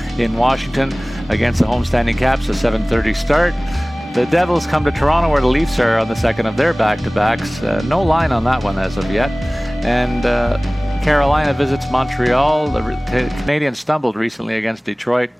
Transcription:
Already playing: upright bass E1, analog synth pad E3 E4, tonewheel organ F#3 A3 C4 D4, flute F#5
0.09 ride
0.34 snare
0.50 ride
0.74 snare
0.91 snare, ride
1.15 snare
1.29 upright bass E1, tonewheel organ E3 G3 B3, ride
1.34 tonewheel organ D4
1.54 kick
1.72 upright bass E1, synth texture B3 B4, analog synth pad D4, kick, ride
2.08 tonewheel organ E3 G3
2.13 tonewheel organ B3 D4, snare, ride
2.36 ride
2.53 flute E5, snare, ride
2.93 kick, ride
3.16 ride
3.33 flute G5, ride
3.58 snare
3.74 upright bass D2, ride
3.98 snare
4.14 snare, ride
4.39 snare
4.56 ride
4.79 kick
4.96 upright bass E1, flute A5, kick, ride
5.20 snare
5.32 tonewheel organ E3 G3
5.36 tonewheel organ B3, flute G5, ride
5.41 tonewheel organ D4
5.60 ride
5.77 upright bass A1, snare, ride
6.01 ride
6.17 kick, ride
6.58 ride
6.82 snare
6.98 upright bass E1, ride
7.22 snare
7.39 snare, ride
7.63 snare
7.78 tonewheel organ E3 G3 B3, ride
7.82 tonewheel organ D4
8.03 kick
8.20 upright bass E1, kick, ride
8.57 tonewheel organ E3 G3
8.61 tonewheel organ B3, snare, ride
8.65 tonewheel organ D4
8.84 ride
9.01 flute E5, snare, ride
9.42 kick, ride
9.65 ride
9.82 flute G5, ride
10.07 snare
10.23 ride
10.46 upright bass G1, snare
10.63 flute G5, snare, ride
10.88 snare
11.04 snare, ride
11.27 kick
11.44 upright bass E1, flute F#5, snare, ride
11.69 snare
11.85 ride
12.09 ride
12.26 snare, ride
12.49 ride
12.66 upright bass E1, kick, ride
13.07 snare, ride
13.19 snare, ride
13.30 snare, ride
13.39 snare, ride

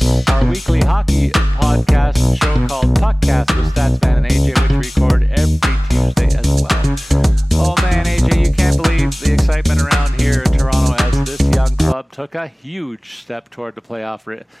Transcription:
0.01 fretless electric bass B1, open hi-hat
0.28 kick, clap, closed hi-hat
0.41 fretless electric bass B2
0.55 open hi-hat
0.68 fretless electric bass B1
0.81 kick, closed hi-hat
1.08 fretless electric bass C#2, open hi-hat
1.35 kick, clap, closed hi-hat
1.62 fretless electric bass A#1, open hi-hat
1.89 fretless electric bass B1, kick, closed hi-hat
2.15 fretless electric bass B1, open hi-hat
2.42 muted fretless electric bass stroke, kick, clap, closed hi-hat
2.55 fretless electric bass B2
2.69 open hi-hat
2.82 fretless electric bass B1
2.96 kick, closed hi-hat
3.22 fretless electric bass C#2, open hi-hat
3.49 fretless electric bass D#2, kick, clap, closed hi-hat
3.76 fretless electric bass B1, open hi-hat
4.03 fretless electric bass C#2, kick, closed hi-hat
4.30 fretless electric bass C#2, open hi-hat
4.56 muted fretless electric bass stroke, kick, clap, closed hi-hat
4.70 fretless electric bass C#3
4.83 open hi-hat
4.97 fretless electric bass C#2
5.10 kick, closed hi-hat
5.37 fretless electric bass D#2, open hi-hat
5.64 kick, clap, closed hi-hat
5.90 fretless electric bass B1, open hi-hat
6.17 fretless electric bass C#2, kick, closed hi-hat, shaker
6.30 shaker
6.44 fretless electric bass C#2, open hi-hat, shaker
6.58 shaker
6.71 muted fretless electric bass stroke, kick, clap, closed hi-hat, shaker
6.84 fretless electric bass C#3, shaker
6.97 open hi-hat, shaker
7.11 fretless electric bass C#2, shaker
7.24 kick, closed hi-hat, shaker
7.37 shaker
7.51 fretless electric bass D#2, open hi-hat, shaker
7.64 shaker
7.78 kick, clap, closed hi-hat, shaker
7.91 fretless electric bass E2, shaker
8.04 fretless electric bass A1, open hi-hat, shaker
8.18 fretless electric bass B1, shaker
8.31 kick, closed hi-hat, shaker
8.45 shaker
8.58 fretless electric bass C#2, open hi-hat, shaker
8.72 shaker
8.85 muted fretless electric bass stroke, kick, clap, closed hi-hat, shaker
8.98 fretless electric bass C#3, shaker
9.12 open hi-hat, shaker
9.25 fretless electric bass C#2, shaker
9.39 kick, closed hi-hat, shaker
9.52 shaker
9.65 fretless electric bass D#2, open hi-hat, shaker
9.79 shaker
9.92 kick, clap, closed hi-hat, shaker
10.06 shaker
10.19 fretless electric bass B1, open hi-hat, shaker
10.32 shaker
10.46 fretless electric bass C#2, kick, closed hi-hat, shaker
10.59 shaker
10.72 fretless electric bass C#2, open hi-hat, shaker
10.86 shaker
10.99 muted fretless electric bass stroke, kick, clap, closed hi-hat, shaker
11.13 fretless electric bass C#3, shaker
11.26 open hi-hat, shaker
11.39 fretless electric bass C#2, shaker
11.53 kick, closed hi-hat, shaker
11.66 shaker
11.80 fretless electric bass D#2, open hi-hat, shaker

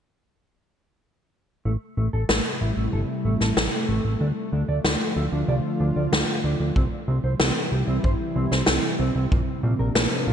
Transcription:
1.65 analog synth bass A1, analog synth pad C3 G3 A3 E4, clean electric guitar A3
1.97 analog synth bass A1, clean electric guitar A3
2.13 analog synth bass A1, clean electric guitar A4
2.29 analog synth bass A1, clean electric guitar A3, snare
2.61 analog synth bass A1, clean electric guitar E4
2.77 analog synth bass A1, clean electric guitar A3
2.93 analog synth bass G1, clean electric guitar A4
3.25 analog synth bass A1, clean electric guitar A3
3.41 analog synth bass A1, clean electric guitar A4, snare
3.57 analog synth bass A1, clean electric guitar A3, snare
3.89 analog synth bass A1, clean electric guitar A3
4.05 analog synth bass A1, clean electric guitar A3
4.20 analog synth bass D2, analog synth pad D3 F3 F4, clean electric guitar D4
4.53 analog synth bass D2, clean electric guitar D4
4.68 analog synth bass D2, clean electric guitar D5
4.84 analog synth bass D2, clean electric guitar D4, snare
5.16 analog synth bass D2, clean electric guitar A4
5.32 analog synth bass D2, clean electric guitar D4
5.48 analog synth bass C2, clean electric guitar D5
5.80 analog synth bass D2, clean electric guitar D4
5.96 analog synth bass D2, clean electric guitar D5
6.12 analog synth bass D2, clean electric guitar D4, snare
6.44 analog synth bass D2, clean electric guitar D4
6.60 analog synth bass D2, clean electric guitar D4
6.76 analog synth bass C2, analog synth pad C3 E3 G3 E4, clean electric guitar C4, kick
7.08 analog synth bass C2, clean electric guitar C4
7.24 analog synth bass C2, clean electric guitar C5
7.40 analog synth bass C2, clean electric guitar C4, snare
7.72 analog synth bass C2, clean electric guitar G4
7.88 analog synth bass C2, clean electric guitar C4
8.04 analog synth bass G1, clean electric guitar C5, kick
8.36 analog synth bass C2, clean electric guitar C4
8.52 analog synth bass C2, clean electric guitar C5, snare
8.66 analog synth bass C2, clean electric guitar C4, snare
8.99 analog synth bass C2, clean electric guitar C4
9.15 analog synth bass C2, clean electric guitar C4
9.31 analog synth bass A#1, analog synth pad F3 A#3 D4, clean electric guitar A#3, kick
9.63 analog synth bass A#1, clean electric guitar A#3
9.79 analog synth bass A#1, clean electric guitar A#4
9.95 analog synth bass A#1, clean electric guitar A#3, snare
10.27 analog synth bass A#1, clean electric guitar F4

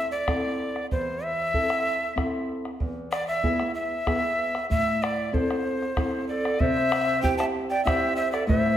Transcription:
Already playing: nylon-string guitar C4 E4 A4, quena E5
0.11 quena D5
0.27 nylon-string guitar C4 E4 A4, bombo rim, bombo low
0.60 bombo rim
0.76 bombo rim
0.91 nylon-string guitar E2, quena C5, bombo low
1.24 quena E5
1.39 bombo rim
1.54 nylon-string guitar C4 E4 A4, bombo rim, bombo low
1.70 bombo rim
2.16 nylon-string guitar C4 E4 A4, bombo rim, bombo low
2.49 bombo rim
2.65 bombo rim
2.80 nylon-string guitar E2, bombo low
3.12 quena D5, bombo rim
3.28 quena E5, bombo rim
3.43 nylon-string guitar B3 E4 G#4, bombo rim, bombo low
3.59 bombo rim
3.75 quena E5
4.06 nylon-string guitar B3 E4 G#4, bombo rim, bombo low
4.39 bombo rim
4.55 bombo rim
4.70 nylon-string guitar A2, quena E5, bombo low
4.88 bombo rim
5.02 quena D5, bombo rim
5.32 nylon-string guitar C4 E4 A4, quena C5, bombo low
5.51 bombo rim
5.82 bombo rim
5.97 nylon-string guitar C4 E4 A4, bombo rim, bombo low
6.28 pan flute A4, quena D5
6.45 bombo rim
6.60 nylon-string guitar C3, pan flute C5, quena E5, bombo low
6.77 bombo rim
6.92 bombo rim
7.08 bombo rim
7.22 nylon-string guitar C4 E4 G4, pan flute C5, quena G5, bombo low
7.38 pan flute E5, quena A5, bombo rim
7.56 bombo rim
7.70 pan flute D5, quena G5, bombo rim
7.85 nylon-string guitar C4 E4 G4, pan flute C5, quena E5, bombo rim, bombo low
8.16 pan flute C5, quena E5
8.32 pan flute A4, quena D5, bombo rim
8.47 nylon-string guitar A2, pan flute C5, quena E5, bombo low
8.66 bombo rim

